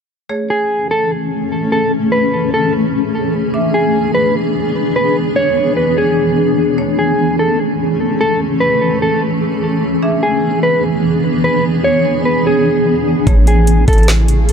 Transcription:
0.29 E3 A3 C#4 G#4 C#5
0.50 G#4
0.91 A4
1.72 A4
2.12 B4
2.54 A4
3.54 B3 D4 E5
3.74 G#4
4.15 B4
4.96 B4
5.36 C#5
5.77 B4
5.98 G#4
6.78 A3 C#4 C#5
6.99 G#4
7.39 A4
8.21 A4
8.60 B4
9.02 A4
10.02 E3 B3 D4 G#4 E5
10.23 G#4
10.63 B4
11.44 B4
11.84 C#5
12.25 B4
12.47 G#4
13.27 A1 C#3 A3 E4 G#4 C#5, kick, closed hi-hat
13.47 G#4, closed hi-hat
13.67 closed hi-hat
13.88 A1 A4, kick, closed hi-hat
13.93 closed hi-hat
13.98 closed hi-hat
14.03 closed hi-hat
14.08 snare, closed hi-hat
14.28 closed hi-hat
14.49 closed hi-hat

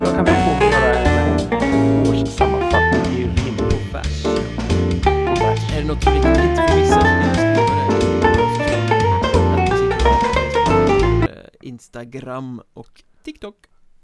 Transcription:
Already playing: D2 F3 C4 D4 E4 A4
0.05 closed hi-hat
0.16 F2
0.26 F#2 F#3 B3 C4 D#4 F#4 A4, open hi-hat
0.39 B1, open hi-hat
0.60 G#3 G#4
0.71 A3 A4, closed hi-hat
0.93 F#3 F#4
1.05 E2 D3 D4, open hi-hat
1.26 G3 A#3 D4 E4 G4
1.38 A#1, closed hi-hat
1.51 A#2 A#3
1.60 C#3 C#4, snare, open hi-hat
1.71 A1 G3 A#3 C#4 E4 A#4, open hi-hat
2.05 closed hi-hat
2.25 muted upright bass stroke, open hi-hat
2.38 D2 G4, ride
2.61 F4
2.70 E2 A4, hi-hat pedal, ride
2.91 F3 C4 D4 E4 A4, snare, ride
3.04 F2, snare, ride
3.25 kick
3.37 A2, snare, hi-hat pedal, ride
3.58 G3 A#3 D4 F4 A4, kick, ride
3.70 G2, ride
3.91 muted upright bass stroke, kick
4.03 D2, hi-hat pedal, ride
4.24 G3 A#3 D4 F4 A4, ride
4.36 A#1, ride
4.58 snare
4.69 F2 G3 A#3 D4 F4 A4, snare, hi-hat pedal, ride
4.91 kick, ride
5.03 D2 G4, ride
5.27 F4
5.36 A1, hi-hat pedal, ride
5.41 A4
5.57 ride
5.69 A#1, ride
6.02 C2, hi-hat pedal, ride
6.07 G4
6.22 F3 C4 D4 E4 A4, ride
6.35 D2 F4, ride
6.58 E4
6.67 E2 G4, hi-hat pedal, ride
6.89 F3 C4 D4 E4 G#4 A4, kick
7.00 F2, ride
7.05 A4
7.21 F3 C4 D4 E4 C5, snare
7.26 C4
7.34 A2 E4, hi-hat pedal, ride
7.55 A#4, snare, ride
7.67 G2, ride
7.88 G3 A#3 D4 F4 A4, snare
8.01 F2, hi-hat pedal, ride
8.21 G3 A#3 D4 F4 A4, kick, ride
8.34 A#2, ride
8.38 A#4
8.55 ride
8.60 D4
8.67 A2, hi-hat pedal, ride
8.72 F4
8.88 A4, ride
9.00 G2, ride
9.05 A#4
9.11 F2
9.22 D2 C5, snare
9.33 F2 G3 A#3 D4 F4 A4, hi-hat pedal, ride
9.37 A4
9.57 F#4
9.66 A#1, ride
9.71 G4
9.91 A4
9.99 C2, hi-hat pedal, ride
10.05 A#4
10.11 snare
10.20 B4, muted upright bass stroke, snare, ride
10.32 D2 C5, ride
10.54 A#4, ride
10.66 G1 F3 C4 D4 E4 A4, hi-hat pedal, ride
10.70 A4
10.87 G4, snare, ride
10.98 A1, ride
11.03 F4
11.22 E4

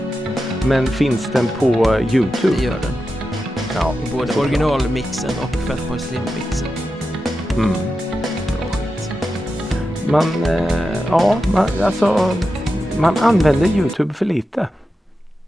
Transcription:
Already playing: F#2 C#3 F#3 A3 C#4 F#4 C#5
0.12 muted clean electric guitar stroke, closed hi-hat
0.26 G#2 A3
0.37 snare, closed hi-hat
0.51 F#2 C#4
0.62 F#3, muted clean electric guitar stroke, kick, closed hi-hat
0.75 B3
0.86 A3, kick, closed hi-hat
1.11 G#2, muted clean electric guitar stroke, closed hi-hat
1.25 G#3
1.35 F#2 B4 G#5, snare, closed hi-hat
1.49 F#3
1.60 A1 A4 F#5, muted clean electric guitar stroke, closed hi-hat
1.74 G#3
1.83 G#1 E3 G#3 B3 E4 G#4 A4, kick, closed hi-hat
1.92 B4
2.09 muted clean electric guitar stroke, closed hi-hat
2.23 B1 F#3
2.34 snare, closed hi-hat
2.47 G#3
2.58 B1, muted clean electric guitar stroke, kick, closed hi-hat
2.72 F#3
2.83 C#2 E3, kick, closed hi-hat
3.07 F#1, muted clean electric guitar stroke, closed hi-hat
3.21 G#3
3.32 G#1, snare
3.46 F#3
3.57 G#1, muted clean electric guitar stroke, snare
3.70 B1 G#3, snare
3.80 B1 D#3 F#3 B3 D#4 F#4 A#4, kick, splash
3.89 B4
4.06 muted clean electric guitar stroke, closed hi-hat
4.19 C#2 C#4
4.30 snare, closed hi-hat
4.44 B1 D#4
4.55 B2, muted clean electric guitar stroke, kick, closed hi-hat
4.69 C#4
4.80 B3, kick, closed hi-hat
5.04 F#2, muted clean electric guitar stroke, closed hi-hat
5.18 G#3
5.29 B1, snare, closed hi-hat
5.42 F#3
5.52 E2 E3 G#3 B3 E4 G#4 B4, muted clean electric guitar stroke, kick, open hi-hat
5.67 G#3
5.78 E2 E3, closed hi-hat
6.02 muted clean electric guitar stroke, closed hi-hat
6.16 F#2 G#3
6.27 snare, closed hi-hat
6.41 D#4, closed hi-hat
6.52 C#2, muted clean electric guitar stroke, kick, closed hi-hat
6.65 C#4
6.76 D#2 B3, closed hi-hat
7.01 D#2, muted clean electric guitar stroke, closed hi-hat
7.14 G#3
7.26 E2, snare, closed hi-hat
7.39 F#3
7.49 F#2 C#3 F#3 A3 C#4 F#4 C#5, muted clean electric guitar stroke, kick, open hi-hat
7.63 G#3
7.75 F#3, closed hi-hat
7.99 muted clean electric guitar stroke, closed hi-hat
8.13 F#1 A3
8.24 snare, closed hi-hat
8.37 F#1 C#4, closed hi-hat
8.48 F#2, muted clean electric guitar stroke, kick, closed hi-hat
8.62 B3
8.73 A3, kick, closed hi-hat
8.97 A1, muted clean electric guitar stroke, closed hi-hat
9.11 G#3
9.22 F#1 A3 C#4 F#4 B4, snare, closed hi-hat
9.35 F#3, closed hi-hat
9.46 A1, muted clean electric guitar stroke, open hi-hat
9.60 G#3
9.70 G#1 B2 E3 G#3 B3 E4 B4, kick, closed hi-hat
9.96 muted clean electric guitar stroke, closed hi-hat
10.09 D#2 G#3
10.20 snare, closed hi-hat
10.34 B3
10.45 D#2, muted clean electric guitar stroke, kick, closed hi-hat
10.58 G#3
10.69 E2 G#3, kick, closed hi-hat
10.94 B1, muted clean electric guitar stroke, closed hi-hat
11.08 F#3
11.19 C#2, snare, closed hi-hat
11.32 G#3
11.43 A1, muted clean electric guitar stroke, kick, open hi-hat
11.57 G#3
11.67 G#1 B2 D#3 G#3 B3 D#4 B4, kick, crash, shaker
11.82 shaker
11.92 muted clean electric guitar stroke, closed hi-hat, shaker
12.06 G#2 B3, shaker
12.17 G#1, snare, closed hi-hat, shaker
12.31 D#4, closed hi-hat, shaker
12.42 D#2, muted clean electric guitar stroke, kick, closed hi-hat, shaker
12.55 C#4, shaker
12.66 B1 B3, kick, closed hi-hat, shaker
12.80 shaker
12.91 F#1 F#4 D#5, muted clean electric guitar stroke, closed hi-hat
13.04 G#3, shaker
13.16 D#4 B4, snare, closed hi-hat, shaker
13.29 G#1 F#3, closed hi-hat, shaker
13.39 E1 E3 G#3 B3 E4 B4, muted clean electric guitar stroke, kick, open hi-hat, shaker
13.54 F1 G#3, shaker
13.65 E1 E3, closed hi-hat, shaker
13.78 shaker
13.89 muted clean electric guitar stroke, closed hi-hat, shaker

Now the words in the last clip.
Men finns den på Youtube? Det gör den. Ja, I både originalmixen och Fatboy Slim-mixen. Mm. Bra skit. Man, eh, ja, man, alltså man använder Youtube för lite.